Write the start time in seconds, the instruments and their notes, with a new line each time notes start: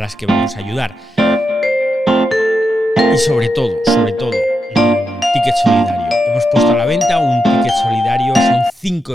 0.29 clean electric guitar A3 C4 F4
1.18 clean electric guitar A3 C4 F4, vibraphone D5
1.63 vibraphone C5
2.07 clean electric guitar A3 C4 F4
2.31 vibraphone A4, muted clean electric guitar stroke
2.96 clean electric guitar A3 C4 F4, vibraphone A#4
3.87 clean electric guitar A#3 D4 F4
4.32 vibraphone C5
4.76 clean electric guitar A#3 D4 F4, vibraphone D5
5.22 vibraphone F5
5.66 clean electric guitar A#3 D4 F4
5.90 muted clean electric guitar stroke
6.11 vibraphone D5
6.56 clean electric guitar A#3 D4 F4
7.01 vibraphone F5
7.45 clean electric guitar A3 C4 F4
7.69 vibraphone G5
8.35 clean electric guitar A3 C4 F4, vibraphone F5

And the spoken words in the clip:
las que vamos a ayudar. Y sobre todo, sobre todo, mm, ticket solidario. Hemos puesto a la venta un ticket solidario, son 5